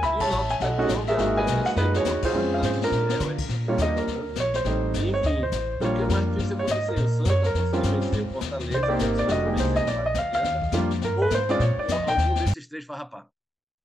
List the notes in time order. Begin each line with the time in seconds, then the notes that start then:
0.02 C#2 E5 B5, brush sweep, snare
0.20 C#5 E5 A5, kick, ride
0.31 A1, hi-hat pedal
0.49 G#5, snare
0.60 B1 A4 D#5 F#5, brush sweep, snare
0.78 A3 C#4 D#4 F#4
0.89 A1, snare, hi-hat pedal
1.07 G#4 A#4 E5, snare
1.18 G#1 A#2 G#3 D#4 F#4, brush sweep, snare
1.37 B4 D#5 G#5
1.47 B1, snare, hi-hat pedal
1.65 F#5, snare
1.76 F#2 D#4 G#4 B4, brush sweep, snare
1.94 F#4 G#4 C#5, snare
2.05 E2, snare, hi-hat pedal
2.22 F4 G#4 C5, muted upright bass stroke, kick, ride
2.33 F2 G#3 C4 C#4 F4, brush sweep
2.54 F5
2.62 G#2 C5, snare, hi-hat pedal
2.72 snare
2.82 D4 F4 A#4, snare
2.91 A#2, snare
3.09 snare
3.20 D3, snare, hi-hat pedal
3.38 kick, crash
3.49 A#2, brush sweep, snare
3.68 G3 A#3 D4 F4 C#5
3.77 D#2, snare, hi-hat pedal
3.82 D#5
3.96 A#4, snare
4.07 D2, brush sweep, snare
4.35 A#1, snare, hi-hat pedal
4.40 C#5
4.54 C5, snare
4.64 A1 G3 A3 C4 D#4, brush sweep, snare
4.94 G1, snare, hi-hat pedal
5.14 C#5
5.23 D2 D#5, brush sweep, snare
5.43 C5
5.52 A1, snare, hi-hat pedal
5.80 A#1 G3 A#3 D4 F4, brush sweep, snare
5.84 C#5
6.01 A#4
6.09 F2, snare, hi-hat pedal
6.38 G2, brush sweep, snare
6.59 C#5
6.67 G#2, snare, hi-hat pedal
6.71 D#5
6.88 A#4
6.96 A#2, brush sweep, snare
7.25 F#2, snare, hi-hat pedal
7.30 C#5
7.44 A#4, snare
7.54 F2, brush sweep, snare
7.73 G3 C4 C#4 F4, snare
7.83 G2, snare, hi-hat pedal
8.01 snare
8.12 G#2, brush sweep, snare
8.30 muted upright bass stroke
8.40 D#2, snare, hi-hat pedal
8.59 snare
8.69 C2, brush sweep, snare
8.74 C5
8.83 D5
8.88 A#3 C4 D#4 G4 C5
8.99 G#1 A#4, snare, hi-hat pedal
9.17 D5, snare
9.28 F1 G3 A3 D4 F#4, brush sweep, snare
9.32 D#5
9.46 G#3 A#3 D#4 G4
9.56 C2 C5, snare, hi-hat pedal
9.75 D#5, snare
9.85 A#1 D5, brush sweep, snare
10.06 D#5
10.14 D2, snare, hi-hat pedal
10.18 F5
10.33 F5, snare
10.43 D#2, brush sweep, snare
10.62 kick
10.72 F2 G3 A#3 D4 F4, snare, hi-hat pedal
10.90 snare
11.01 G2 A#4, brush sweep, snare
11.22 B4
11.30 G#2, snare, hi-hat pedal
11.34 C5
11.49 G#3 C4 C#4 F4 D5, snare
11.59 A#2 C#5, brush sweep, snare
11.77 D5, muted upright bass stroke
11.88 F2 D#5, snare, hi-hat pedal
11.97 C#2
12.07 A#1 G5, snare
12.17 D#2, brush sweep, snare
12.36 snare
12.46 G2, snare, hi-hat pedal